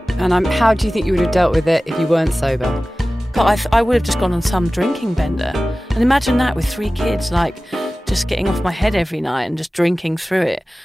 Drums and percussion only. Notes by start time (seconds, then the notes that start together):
0.08 kick, cross-stick, closed hi-hat
0.30 closed hi-hat
0.44 closed hi-hat, high bongo, low bongo
0.66 closed hi-hat
0.81 kick, closed hi-hat, high bongo
1.01 closed hi-hat
1.17 closed hi-hat, high bongo
1.38 closed hi-hat
1.54 kick, cross-stick, closed hi-hat
1.74 closed hi-hat, high bongo
1.91 open hi-hat, low bongo
2.11 closed hi-hat
2.26 kick, closed hi-hat, high bongo
2.48 closed hi-hat
2.64 closed hi-hat
2.83 closed hi-hat
2.99 kick, cross-stick, closed hi-hat
3.20 closed hi-hat
3.35 closed hi-hat, high bongo, low bongo
3.57 closed hi-hat
3.72 kick, closed hi-hat, high bongo
3.93 closed hi-hat
4.08 closed hi-hat, high bongo
4.45 kick, cross-stick, closed hi-hat
4.65 closed hi-hat, high bongo
4.81 open hi-hat, low bongo
5.17 kick, closed hi-hat, high bongo
5.39 closed hi-hat
5.55 closed hi-hat
5.90 kick, cross-stick, closed hi-hat
6.10 closed hi-hat, high bongo
6.27 closed hi-hat, high bongo, low bongo
6.63 kick, closed hi-hat, high bongo
6.83 closed hi-hat
6.99 closed hi-hat, high bongo
7.19 closed hi-hat, high bongo
7.36 kick, cross-stick, closed hi-hat
7.57 closed hi-hat, high bongo
7.72 open hi-hat, low bongo
7.93 closed hi-hat
8.08 kick, closed hi-hat, high bongo
8.30 closed hi-hat
8.47 closed hi-hat
8.66 closed hi-hat
8.82 kick, cross-stick, closed hi-hat